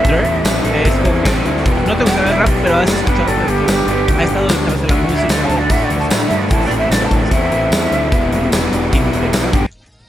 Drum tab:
HH |x-x-x-x-x-x-x-x-|x-x-x-x-x-x-x-x-|x-x-x-x-x-x-x-x-|x-x-x-x-x-x-x-x-|
TB |----x-------x---|----x-------x---|----x-------x---|----x-------x---|
SD |----o-------o--o|----o-------o---|----o-------o---|----o-------o---|
BD |o-------o-o-o---|o-------o-----o-|--------o-------|o-------o-------|

HH |x-x-x-x-x-x-x-x-|x-x-x-x-x-x-x-x-|
TB |----x-------x---|----x-------x---|
SD |----o-------o---|----o-------o---|
BD |o-----o-o-------|o-------o-----o-|